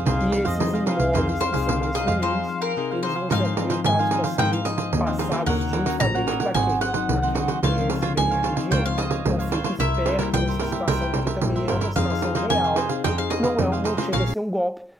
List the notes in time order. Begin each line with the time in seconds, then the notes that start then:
0.05 C2 F3 C4 D#4 G#4 C5 F5, pandeiro
0.20 pandeiro
0.32 muted cavaquinho stroke, pandeiro
0.45 F2 G#4 C5 D#5 F5, pandeiro
0.60 C3 F3 C4 D#4 G#4 C5 F5, pandeiro
0.74 G#4 C5 F5, pandeiro
0.86 D#4 G#4 C5 F5, pandeiro
0.99 C2 G#4 C5 F5, pandeiro
1.13 F2 F3 C4 D#4 G#4 C5 F5, pandeiro
1.28 G#4 C5 F5, pandeiro
1.40 C5, muted cavaquinho stroke, pandeiro
1.53 C2 C4 D#4 G#4 C5 F5, pandeiro
1.68 C2 C3, pandeiro
1.82 G#4 C5 F5, pandeiro
1.94 C4 D#4 G#4 C5 D#5 F5, pandeiro
2.07 F2 G#4 C5 F5, pandeiro
2.22 F3 C4 D#4 G#4 C5 F5
2.49 muted cavaquinho stroke
2.61 G#4 A#4 C5 F5
2.76 C3 C4 D#4 G#4 C5 F5
2.91 G#4 C5 F5
3.03 D#4 G#4 C5 F5
3.16 G#4 C5 F5
3.30 G#2 F3 C4 D#4 G#4 C5 F5, pandeiro
3.45 pandeiro
3.57 F3 C4 D#4 G#4 C5 F5, pandeiro
3.70 D#4 G#4 C5 F5, pandeiro
3.84 G#2 D#3 G#5, pandeiro
3.99 F3 C4 D#4 G#4 C5 F5, pandeiro
4.11 D#4 G#4 C5 F5, pandeiro
4.24 G#4 C5 F5, pandeiro
4.38 G#2 F3 C4 D#4 G#4 C5 F5 G5, pandeiro
4.53 F5, pandeiro
4.65 F3 C4 D#4 G#4 C5 D#5 F5, pandeiro
4.77 G#4 C5 F5, pandeiro
4.93 D#2 D#3, pandeiro
5.06 F3 C4 D#4 G#4 C5 F5, pandeiro
5.18 D#4 G#4 C5 F5, pandeiro
5.31 A#3 C#4 D#4 F#4 G#4 C5 F5, pandeiro
5.46 D#2 D#3 D#4 A#4 C#5 F#5, pandeiro
5.61 pandeiro
5.73 D#4 A#4 C#5 F#5, pandeiro
5.86 A#3 C#4 D#4 F#4 A#4 C#5 F#5, pandeiro
6.00 A1 A#2 A#5, pandeiro
6.15 A#3 C#4 F#4 A#4 C#5 F#5, pandeiro
6.27 D#4 A#4 C#5 F#5, pandeiro
6.40 A#4 C#5 F#5, pandeiro
6.54 G#1 G#2 F#3 C4 D#4 F#4 G#4 C5 F#5 G#5, pandeiro
6.69 pandeiro
6.81 F#4 G#4 C5 F#5, pandeiro
6.93 F#3 C4 D#4 G#4 C5 F#5, pandeiro
7.09 C2 D#3, pandeiro
7.22 F#3 C4 D#4 G#4 C5 F#5, pandeiro
7.35 F#4 G#4 C5 F#5, pandeiro
7.48 F#4 G#4 C5 F#5, pandeiro
7.63 C#2 C#3 F3 C4 D#4 F4 C5 C#5 F5, pandeiro
7.78 F3 C4 D#4, pandeiro
7.89 F4 C5 C#5 F5, pandeiro
8.02 F4 C5 C#5 F5, pandeiro
8.17 C#2 G#2 F3 C4 D#4 G#5, pandeiro
8.31 C5 C#5 F5, pandeiro
8.43 F4 C5 C#5 F5, pandeiro
8.56 F3 C4 D#4 C5 C#5 F5, pandeiro
8.71 C#2 C#3 F4 C5 C#5 F5 G5, pandeiro
8.86 F3 C4 D#4 F5, pandeiro
8.97 F4 C5 C#5 D#5 F5, pandeiro
9.10 C5 C#5 F5, pandeiro
9.25 C#2 G#2 F3 C4 D#4, pandeiro
9.39 C5 C#5 F5, pandeiro
9.51 F4 C5 C#5 F5, pandeiro
9.64 G3 A#3 E4 F4 C5 C#5 F5, pandeiro
9.79 C2 C3 E4 A#4 C5 E5, pandeiro
9.94 pandeiro
10.05 E4 A#4 C5 E5, pandeiro
10.19 G3 A#3 E4 A#4 C5 E5, pandeiro
10.33 C2 G2 G5, pandeiro
10.47 A#4 C5 E5, pandeiro
10.60 G3 A#3 E4 A#4 C5 E5, pandeiro
10.72 A#4 C5 E5, pandeiro
10.88 C2 C3 G3 A#3 E4 A#4 C5 E5 G5, pandeiro
11.02 pandeiro
11.14 C2 E4 A#4 C5 E5, pandeiro
11.27 A#4 C5 E5, pandeiro
11.41 A#1 G2 G3 A#3 E4, pandeiro
11.56 A#4 C5 E5, pandeiro
11.68 G1 E4 A#4 C5 E5, pandeiro
11.81 E4 A#4 C5 E5, pandeiro
11.96 F2 F3 C4 D#4 G#4 C5 F5, pandeiro
12.10 C4 D#4 G#4, pandeiro
12.22 D#4 G#4 C5 F5, pandeiro
12.35 D#4 G#4 C5 F5, pandeiro
12.50 F2 C3 C4 D#4 G#4 G#5, pandeiro
12.64 G#4 C5 F5, pandeiro
12.76 D#4 G#4 C5 F5, pandeiro
12.89 C4 D#4 G#4 C5 F5, pandeiro
13.04 F2 F3 D#4 G#4 C5 F5 G5, pandeiro
13.18 C4 D#4 G#4 F5, pandeiro
13.30 D#4 G#4 C5 D#5 F5, pandeiro
13.43 G#4 C5 F5, pandeiro
13.59 F2 C3 C4 D#4 G#4, pandeiro
13.72 G#4 C5 F5, pandeiro
13.84 D#4 G#4 C5 F5, pandeiro
13.97 G#3 C#4 D#4 F4 G#4 C5 F5, pandeiro
14.12 A#1 A#2 G#4 C#5 F5 A#5, pandeiro
14.27 G#3 C#4 F4, pandeiro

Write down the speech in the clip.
e esses imóveis que são mais ruins, eles vão ser aproveitados para serem passados justamente para quem? Para quem não conhece bem a região. Então fique esperto nessa situação, porque também é uma situação real. Não, é, não chega a ser um golpe,